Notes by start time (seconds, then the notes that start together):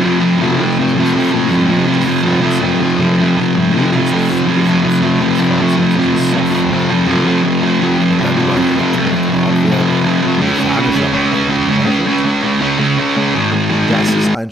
0.01 F2 C3 F3
0.19 C3 F3
0.38 F2 C3
0.42 F3
0.57 C3 F3
0.77 F2 C3 F3
0.95 F2 C3 F3
1.14 F2 C3 F3
1.31 C3 F3
1.49 F2 C3 F3
1.67 C3 F3
1.85 F2 C3 F3
2.03 F3
2.08 C3
2.23 F2 C3 F3
2.41 F2 C3 F3
2.60 F2 C3 F3
2.80 F3
2.84 C3
2.98 F2 C3 F3
3.18 C3 F3
3.37 F2 C3 F3
3.55 C3 F3
3.73 F2 C3 F3
3.92 F2 C3 F3
4.10 F2 C3 F3
4.30 C3 F3
4.47 F2 C3 F3
4.65 C3 F3
4.83 F2 C3 F3
5.02 C3 F3
5.20 F2 C3 F3
5.39 F2 C3 F3
5.59 F2 C3 F3
5.77 C3 F3
5.95 F2 C3 F3
6.14 C3 F3
6.33 F2 C3
6.37 F3
6.51 C3 F3
6.70 F2 C3 F3
6.89 F2 C3 F3
7.07 F2 C3 F3
7.25 C3 F3
7.43 F2 C3 F3
7.62 C3 F3
7.80 F2 C3 F3
7.99 C3 F3
8.19 F2 C3 F3
8.37 F2 C3 F3
8.56 F2 C3 F3
8.76 C3 F3
8.95 F2 C3 F3
9.12 C3 F3
9.30 F2 C3
9.34 F3
9.50 F3
9.54 C3
9.67 F2 C3 F3
9.87 F2 C3 F3
10.04 F2 C3 F3
10.22 F3
10.27 C3
10.40 C#3 G#3 C#4
10.59 C#3 G#3 C#4
10.77 C#3 G#3 C#4
10.95 C#3 G#3 C#4
11.13 C#3 G#3 C#4
11.32 C#3 G#3 C#4
11.49 C#3 G#3 C#4
11.69 C#3 G#3 C#4
11.86 C#3 G#3 C#4
12.06 C#3 G#3 C#4
12.24 C#3 G#3 C#4
12.43 C#3 G#3 C#4
12.61 C#3 G#3 C#4
12.79 C#3 G#3 C#4
12.98 C#3 G#3 C#4
13.16 C#3 G#3 C#4
13.35 G#2 D#3 G#3
13.52 G#2 D#3 G#3
13.70 G#2 D#3 G#3
13.89 G#2 D#3 G#3
14.08 G#2 D#3 G#3
14.25 G#2 D#3 G#3